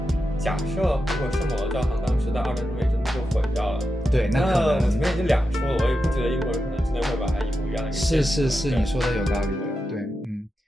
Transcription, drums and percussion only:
0.09 kick, closed hi-hat
0.59 closed hi-hat
0.84 kick
1.09 clap, closed hi-hat
1.33 kick, closed hi-hat
1.41 closed hi-hat
1.50 closed hi-hat
1.58 closed hi-hat
1.71 cross-stick
1.83 kick, closed hi-hat
2.07 kick, closed hi-hat
2.45 cross-stick
2.57 closed hi-hat
2.82 kick
3.07 clap, closed hi-hat
3.31 kick, closed hi-hat
3.44 cross-stick
3.56 closed hi-hat
3.81 closed hi-hat
4.06 kick, closed hi-hat
4.55 closed hi-hat
4.80 kick, open hi-hat
5.05 clap, closed hi-hat
5.29 kick, closed hi-hat
5.54 closed hi-hat
5.79 kick, closed hi-hat
6.04 kick, closed hi-hat
6.42 cross-stick
6.54 closed hi-hat
6.79 kick
7.04 clap, closed hi-hat
7.28 kick, closed hi-hat
7.41 cross-stick
7.53 closed hi-hat
7.78 closed hi-hat
8.03 kick, closed hi-hat
8.52 closed hi-hat
8.77 kick
9.02 clap, closed hi-hat
9.26 kick, closed hi-hat
9.35 closed hi-hat
9.43 closed hi-hat

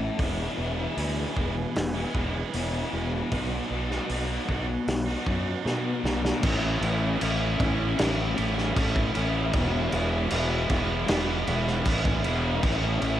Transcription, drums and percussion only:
0.19 kick, open hi-hat
0.97 open hi-hat
1.36 kick
1.76 snare, open hi-hat
2.15 kick
2.53 open hi-hat
3.31 kick, open hi-hat
3.91 snare
4.09 open hi-hat
4.49 kick
4.88 snare, open hi-hat
5.27 kick
5.66 snare
6.05 snare
6.25 snare
6.43 kick, crash
6.82 crash
7.21 crash
7.60 kick, crash
7.99 snare, crash
8.38 crash
8.58 snare
8.76 kick, crash
8.96 kick
9.15 crash
9.53 kick, crash
9.92 crash
10.30 crash
10.69 kick, crash
11.08 snare, crash
11.47 crash
11.67 snare
11.85 kick, crash
12.05 kick
12.24 crash
12.63 kick, crash
13.02 crash

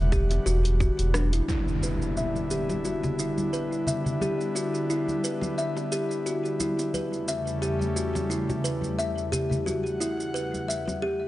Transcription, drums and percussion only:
0.12 kick, shaker
0.31 closed hi-hat, high bongo, shaker
0.47 shaker
0.65 closed hi-hat, shaker
0.80 kick, shaker
0.99 closed hi-hat, shaker
1.14 cross-stick, high conga, shaker
1.33 closed hi-hat, high bongo, shaker
1.48 high conga, shaker
1.68 shaker
1.82 high bongo, shaker
2.02 shaker
2.17 shaker
2.36 high conga, shaker
2.51 shaker
2.69 high bongo, high conga, shaker
2.85 shaker
3.03 high bongo, low conga, shaker
3.19 shaker
3.38 high conga, shaker
3.53 shaker
3.72 shaker
3.87 low conga, shaker
4.06 low conga, shaker
4.21 high conga, shaker
4.41 shaker
4.55 high bongo, shaker
4.75 shaker
4.90 shaker
5.08 high conga, shaker
5.24 shaker
5.41 high bongo, high conga, shaker
5.58 shaker
5.77 high bongo, shaker
5.92 shaker
6.11 shaker
6.26 shaker
6.45 shaker
6.60 high conga, shaker
6.79 high bongo, shaker
6.94 high conga, shaker
7.13 shaker
7.28 high bongo, shaker
7.47 shaker
7.63 shaker
7.81 high conga, shaker
7.97 shaker
8.15 high bongo, high conga, shaker
8.31 shaker
8.49 high bongo, low conga, shaker
8.65 shaker
8.82 high conga, shaker
8.99 shaker
9.18 shaker
9.33 low conga, shaker
9.51 low conga, shaker
9.67 high conga, shaker
9.86 shaker
10.01 high bongo, shaker
10.20 shaker
10.36 shaker
10.54 high conga, shaker
10.70 shaker
10.88 high bongo, high conga, shaker

